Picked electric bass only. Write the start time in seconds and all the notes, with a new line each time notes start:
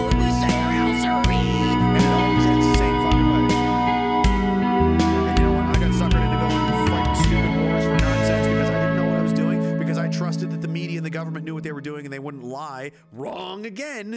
0.12 B1
1.25 B1
1.81 B1
2.36 B1
3.12 B1
4.24 E2
4.80 E2
5.37 E2
5.75 B1
6.12 B1
7.24 A1
7.99 A1